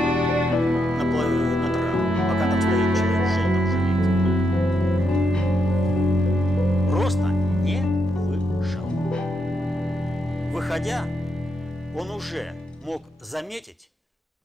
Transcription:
0.00 1.96 E1 medium
0.00 1.90 E2 medium
0.00 0.99 B2 medium
0.00 0.75 B3 medium
0.00 0.52 D4 loud
0.00 0.54 F#4 medium
0.00 0.19 G4 soft
0.04 0.19 G4 medium
0.04 0.42 D5 soft
0.29 0.52 C5 soft
0.29 0.43 D5 medium
0.50 0.98 B3 medium
0.50 5.08 E4 medium
0.50 0.66 E4 medium
0.50 0.90 D5 medium
0.75 1.13 B3 soft
0.99 1.37 B2 soft
0.99 1.14 G4 medium
1.22 1.60 B3 medium
1.22 1.37 E4 medium
1.45 1.84 G4 soft
1.45 1.61 B4 medium
1.69 1.93 B2 soft
1.69 1.85 B4 soft
1.93 8.84 F#1 medium
1.93 5.05 F#2 medium
1.93 3.45 A3 medium
1.93 2.08 F#4 medium
2.18 2.58 F#3 soft
2.18 2.33 F#5 soft
2.42 2.83 C4 soft
2.42 2.58 F#5 soft
2.68 3.09 F#4 soft
2.68 2.83 F#4 medium
2.94 3.09 A4 medium
2.94 3.35 C5 soft
3.19 3.45 B4 soft
3.19 3.35 F#5 soft
3.43 4.53 F#3 medium
3.43 3.61 F#4 medium
3.43 3.87 C5 soft
3.71 4.14 C4 soft
3.98 4.41 F#3 soft
3.98 4.14 A4 soft
4.25 4.69 C4 soft
4.25 4.42 F#4 medium
4.51 5.08 E3 medium
4.51 4.97 F#4 soft
4.51 4.69 C5 soft
4.80 5.09 F#3 soft
4.80 4.98 C5 soft
5.08 8.79 F#2 soft
5.08 8.13 F#3 medium
5.08 7.80 D4 soft
5.08 5.27 D4 medium
5.37 5.84 F#3 soft
5.37 5.55 C5 soft
5.66 6.14 D4 soft
5.66 5.85 C5 soft
5.96 6.14 D4 soft
5.96 6.44 F#4 soft
6.26 6.45 F#4 soft
6.26 6.75 C5 soft
6.57 6.88 B4 soft
6.57 6.76 C5 soft
6.87 7.07 D4 medium
6.87 7.38 C5 soft
7.19 7.70 D4 soft
7.51 8.03 F#3 soft
7.51 7.71 F#4 soft
7.83 8.37 D4 soft
7.83 8.04 D4 soft
8.16 8.70 F#4 soft
8.16 8.37 A4 soft
8.50 8.83 F#3 soft
8.50 8.71 A4 soft
8.83 12.57 E1 soft
8.83 12.56 E2 soft
8.83 12.56 E3 medium
8.83 12.56 D4 soft
8.90 12.63 E3 soft
8.97 12.70 D4 soft
9.04 12.77 G4 soft
9.11 12.84 B4 soft
9.18 12.91 G5 soft

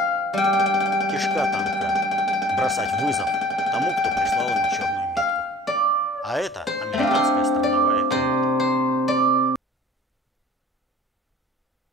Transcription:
0.00 0.81 F3 medium
0.00 1.59 F5 medium
0.00 0.37 G5 medium
0.33 3.18 G3 soft
0.38 0.44 G5 medium
0.44 0.53 G5 medium
0.53 0.59 G5 medium
0.59 0.65 G5 medium
0.66 0.74 G5 medium
0.74 0.80 G5 soft
0.80 0.85 G5 medium
0.86 0.92 G5 soft
0.92 1.00 G5 soft
1.00 1.09 G5 soft
1.09 1.16 G5 soft
1.16 1.23 G5 soft
1.23 1.30 G5 soft
1.31 1.37 G5 soft
1.37 1.44 G5 medium
1.44 1.53 G5 soft
1.53 1.59 G5 soft
1.59 1.65 G5 soft
1.66 1.72 G5 medium
1.72 1.81 G5 soft
1.81 1.88 G5 soft
1.89 1.95 G5 soft
1.95 2.02 G5 soft
2.02 2.11 G5 soft
2.11 2.18 G5 soft
2.18 2.27 G5 soft
2.28 2.33 G5 soft
2.33 2.41 G5 soft
2.42 2.49 G5 soft
2.49 2.57 G5 soft
2.57 2.63 G5 soft
2.64 2.70 G5 soft
2.70 2.79 G5 soft
2.79 2.85 G5 soft
2.85 2.93 G5 soft
2.93 2.98 G5 soft
2.98 3.07 G5 soft
3.07 3.13 G5 soft
3.13 3.19 G5 soft
3.20 3.26 G5 soft
3.27 3.33 G5 soft
3.34 3.41 G5 soft
3.41 3.50 G5 soft
3.50 3.58 G5 soft
3.58 3.66 G5 soft
3.66 3.73 G5 soft
3.74 3.81 G5 soft
3.82 3.89 G5 soft
3.89 3.97 G5 soft
3.97 4.04 G5 soft
4.04 4.11 G5 soft
4.11 4.16 G5 soft
4.17 4.25 G5 medium
4.25 4.32 G5 soft
4.32 4.39 G5 medium
4.40 4.47 G5 soft
4.48 4.56 G5 soft
4.56 4.63 G5 soft
4.64 4.72 G5 medium
4.72 4.81 G5 soft
4.81 6.36 G5 medium
5.17 6.83 F5 medium
5.67 6.16 D5 medium
6.16 6.28 C#5 medium
6.28 6.67 C5 medium
6.67 7.15 C5 medium
6.93 9.56 A3 soft
6.98 9.56 C4 soft
6.98 9.56 D4 soft
7.03 9.55 F4 soft
7.07 9.43 G4 soft
7.07 9.30 A4 soft
7.15 8.11 C5 medium
7.63 9.08 D5 medium
8.11 9.56 C3 medium
8.11 8.59 C5 medium
8.60 9.56 C5 medium
9.08 9.56 D5 medium

